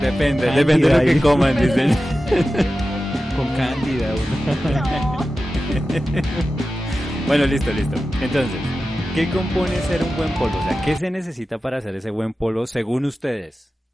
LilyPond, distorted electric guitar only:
\new Staff \with { instrumentName = "Distorted electric guitar" } { \clef bass \time 4/4 \key d \minor \tempo 4 = 174 g,8 d,8 f,8 r4 d,8 d,8 d,8 | d,8 d,8 r8 f,8 d,8 d,8 d,8 g,8 | g,4 d,8 c4. d,8 f,8 | d,4 f,8 d,8 g,8 d,8 d,8 f,8 |
g,8 d,8 d,8 d,8 d,8 d,8 a,4 | d,4 f,8 d,8 g,8 d,8 d,8 f,8 | g,4 f,8 a,8 f,4 gis,8 g,8 | <d, a, d>4 <d, a, d>8 <d, a, d>8 <d, a, d>4 <d, a, d>8 <d, a, d>8 | }